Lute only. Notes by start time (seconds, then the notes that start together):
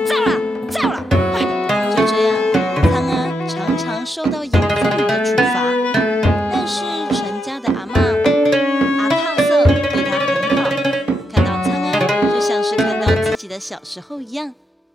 Already playing: A3
1.11 F#3
1.69 G#3
1.97 A3
2.54 F#3
2.76 D3
2.84 E3
4.54 G#3
4.62 G#3
4.70 G#3
4.76 G#3
4.84 G#3
4.91 G#3
4.98 G#3
5.09 A3
5.38 B3
5.94 A3
6.23 G#3
7.95 A3
8.26 D4
8.45 D4
8.52 C#4
9.10 E4
9.38 D4
9.69 C#4
9.76 C#4
9.83 C#4
9.90 C#4
9.97 C#4
10.06 C#4
10.12 C#4
10.20 C#4
10.28 C#4
10.36 C#4
10.43 C#4
10.50 C#4
10.57 C#4
10.65 C#4
10.71 C#4
10.77 C#4
10.85 C#4
10.93 C#4
11.37 F#3
11.93 G#3
12.01 F#3
12.09 G#3
12.78 A3
13.08 A3
13.16 A3
13.26 A3
13.32 A3